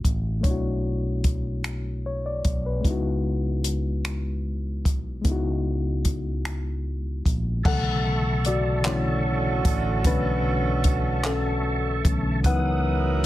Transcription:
Already playing: A3 C#4 D4 E4 F#4
0.05 A1, kick, closed hi-hat
0.41 A3 C#5, kick, closed hi-hat
0.45 B1 D4 E4
0.50 F#4
1.24 kick, closed hi-hat
1.64 finger snap, closed hi-hat
2.06 C#5
2.26 D5
2.45 B1, kick, closed hi-hat
2.66 B4
2.81 G#3 B3, kick
2.85 C#2 D#4 E4, closed hi-hat
2.91 F#4
3.64 closed hi-hat
4.05 finger snap, closed hi-hat
4.85 B1, kick, closed hi-hat
5.22 C#2 G#3 B3, kick, closed hi-hat
5.26 D#4 E4
5.31 F#4
6.05 kick, closed hi-hat
6.45 finger snap, closed hi-hat
7.25 A#1, kick, closed hi-hat
7.63 B1 C#3 D3 E3 A3 A4 E5 F#5 A5 C#6, kick, crash
8.45 F#4 D5, closed hi-hat
8.85 D3 E3 A3 C#4 E4 F#4 C#5, clap, closed hi-hat
9.65 A1, kick, closed hi-hat
10.04 B1 D3 E3 A3 C#4 D4 B4, kick, closed hi-hat
10.84 kick, closed hi-hat
11.24 C#4 A4, clap, closed hi-hat
12.05 B1 D3 E3 A3 C#4, kick, closed hi-hat
12.43 C#2 E3 F#3 B3 D#4 E4 A#4 B4 F#5 D#6, kick, closed hi-hat

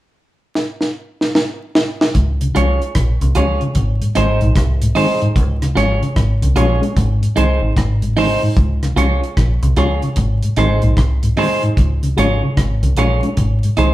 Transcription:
0.55 snare
0.81 snare
1.21 snare
1.35 snare
1.75 snare
2.01 snare
2.15 C#2, kick, closed hi-hat
2.41 C#3, closed hi-hat
2.54 C2 F3 G#3 C#4 F4 G#4 C#5, closed hi-hat
2.82 closed hi-hat
2.95 A#1, kick, cross-stick, closed hi-hat
3.21 C2 C#3, closed hi-hat
3.35 C#2 F3 G#3 C#4 F4 G#4 C#5, closed hi-hat
3.61 C#3, closed hi-hat
3.75 G#1, kick, closed hi-hat
4.01 G#2, closed hi-hat
4.15 G#1 D#3 G#3 C4 D#4 G#4 C5, closed hi-hat
4.41 A#1 G#2, closed hi-hat
4.55 C2, kick, cross-stick, closed hi-hat
4.81 G#2, closed hi-hat
4.95 D#3 G#3 C4 D#4 G#4 C5, open hi-hat
5.22 G#2, closed hi-hat
5.36 C#2, kick, closed hi-hat
5.62 C#3, cross-stick, closed hi-hat
5.75 G#1 F3 G#3 C#4 F4 G#4 C#5, closed hi-hat
6.02 C#3, closed hi-hat
6.16 G#1, kick, cross-stick, closed hi-hat
6.42 C2 C#3, closed hi-hat
6.55 A#1 F3 G#3 C#4 F4 G#4 C#5, closed hi-hat
6.81 G#3 C#4, closed hi-hat
6.97 G#1, kick, closed hi-hat
7.21 G#2, closed hi-hat
7.35 C2 D#3 G#3 C4 D#4 G#4 C5, closed hi-hat
7.62 G#1
7.76 G#1, kick, cross-stick, closed hi-hat
8.02 G#2, closed hi-hat
8.17 D#3 G#3 C4 D#4 G#4 C5, open hi-hat
8.43 G#2
8.57 C#2, kick, closed hi-hat
8.82 C#3, cross-stick, closed hi-hat
8.96 C2 F3 G#3 C#4 F4 G#4 C#5, closed hi-hat
9.24 closed hi-hat
9.37 A#1, kick, cross-stick, closed hi-hat
9.62 C2 C#3, closed hi-hat
9.76 C#2 F3 G#3 C#4 F4 G#4 C#5, closed hi-hat
10.02 C#3, closed hi-hat
10.16 G#1, kick, closed hi-hat
10.43 G#2, closed hi-hat
10.57 G#1 D#3 G#3 C4 D#4 G#4 C5, closed hi-hat
10.82 A#1 G#2, closed hi-hat
10.97 C2, kick, cross-stick, closed hi-hat
11.22 G#2, closed hi-hat
11.36 D#3 G#3 C4 D#4 G#4 C5, open hi-hat
11.63 G#2, closed hi-hat
11.77 C#2, kick, closed hi-hat
12.03 C#3, closed hi-hat
12.17 G#1 F3 G#3 C#4 F4 G#4 C#5, closed hi-hat
12.43 C#3
12.57 G#1, kick, cross-stick, closed hi-hat
12.82 C2 C#3, closed hi-hat
12.97 A#1 F3 G#3 C#4 F4 G#4 C#5, closed hi-hat
13.23 G#3 C#4, closed hi-hat
13.37 G#1, kick, closed hi-hat
13.63 G#2, closed hi-hat
13.77 C2 D#3 G#3 C4 D#4 G#4 C5, closed hi-hat

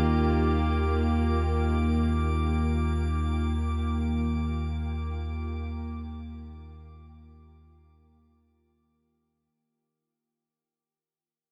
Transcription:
Already playing: D#2 D#3 A#3 F4 G4 D6

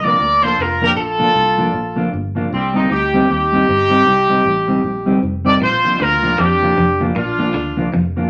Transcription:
Already playing: C2
0.03 F3 A#3 D4 F4 A#4 D5
0.19 D2
0.42 F3 A#3 D4 F4 A4 C5
0.58 F1 A#4
0.62 F4
0.81 F3 A#3 D4 F4 A#4
0.85 G4
0.96 A#1 F4 A4
1.19 F3 A#3 D4 F4
1.35 C2
1.58 F3 A#3 D4 F4
1.74 A#1
1.96 F3 A#3 D4 F4
2.13 G1
2.35 F3 A#3 D4 F4
2.52 C2 G3 C4
2.74 G3 C4 D#4 G4
2.91 D2 D#4 G4
3.14 G3 C4 D#4 G4
3.30 D#2 D#4 G4
3.52 G3 C4 D#4 G4
3.69 G1
3.90 G3 C4 D#4 G4
4.07 C2
4.28 G3 C4 D#4 G4
4.45 A1
4.68 G3 C4 D#4 G4
4.84 A#1
5.06 G3 C4 D#4 G4
5.23 F1
5.45 G3 C4 D#4 G4 A#4 D5
5.62 A#1 A#2 F4 C5
5.84 F3 A#3 D4 F4
6.00 D2 D3 F4 A#4
6.22 F3 A#3 D4 F4
6.38 F2 F3 D4 G4
6.62 F3 A#3 D4 F4
6.78 F1 F2
7.00 F3 A#3 D4 F4
7.16 A#1 A#2 D4 F4
7.38 F3 A#3 D4 F4
7.54 D2 D3
7.77 F3 A#3 D4 F4
7.94 F1 F2
8.16 F3 A#3 D4 F4

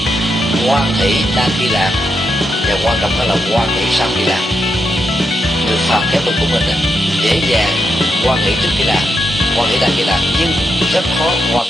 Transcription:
Already playing: A2 D3
0.05 A1 A2 E3 G3 C#4 E4 B4, kick, crash
0.18 C#5
0.30 B4, ride
0.41 E2 D5
0.53 E5, snare, ride
0.65 C#5, snare
0.77 A1 B4, kick, ride
0.88 A4
1.00 G1 B4, kick, ride
1.11 C#5
1.23 B4, kick, ride
1.35 C#2 E5
1.47 C#5, snare, ride
1.59 E5, snare
1.70 G1 C#5, ride
1.82 A4
1.92 F#1 F#2 C#3 E3 A#3 E4 C#5, kick, ride
2.06 A#4
2.17 E5, ride
2.28 C#2 C#5
2.41 A#4, snare, ride
2.52 F#4, snare
2.63 F#1 C#5, kick, ride
2.75 A#4
2.87 E1 C#5, kick, ride
2.99 F#5
3.10 D5, kick, ride
3.21 A#1 E5
3.34 C#5, snare, ride
3.45 E5
3.56 B1 B2 F#3 B3 D4 D5, kick, ride
3.68 C#5
3.80 B1 B4, crash
3.93 C#5
4.04 B4, ride
4.15 F#2 D5
4.27 E5, snare, ride
4.39 C#5, snare
4.51 B1 B4, kick, ride
4.62 A4
4.74 A1 B4, kick, ride
4.86 C#5
4.97 B4, kick, ride
5.07 D2 E5
5.20 D5, snare, ride
5.31 F#5
5.43 E2 E3 G3 B3 E4 D5, kick, ride
5.55 B4
5.67 E2 D5, ride
5.79 B4
5.91 E5, ride
6.02 B1 C#5
6.14 B4, snare, ride
6.26 G4, snare
6.37 E2 D5, kick, ride
6.49 B4
6.60 D2 D5, kick, ride
6.72 F#5
6.84 D5, kick, ride
6.95 G2 E5
7.07 D5, snare
7.19 E5
7.30 A#1 D5, mid tom
7.42 C#5, snare
7.53 A1 A2 E3 G3 C#4 E4 B4, kick, crash
7.66 C#5
7.77 B4, ride
7.88 E2 D5
8.00 E5, snare, ride
8.12 C#5, snare
8.24 A1 B4, kick, ride
8.36 A4
8.47 G1 B4, kick, ride
8.59 C#5
8.70 B4, kick, ride
8.82 C#2 E5
8.94 C#5, snare, ride
9.06 E5, snare
9.16 G1 C#5, ride
9.29 A4
9.39 F#1 F#2 C#3 E3 A#3 E4 C#5, kick, ride
9.52 A#4
9.64 E5, ride
9.75 C#2 C#5
9.87 A#4, snare, ride
9.99 F#4, snare
10.11 F#1 C#5, kick, ride
10.23 A#4
10.34 E1 C#5, kick, ride
10.46 F#5
10.58 D5, kick, ride
10.69 A#1 E5
10.81 C#5, snare, ride
10.92 E5, snare
11.03 B1 B2 F#3 B3 D4 D5, kick, ride
11.16 C#5
11.28 B1 B4, crash
11.40 C#5
11.52 B4, ride

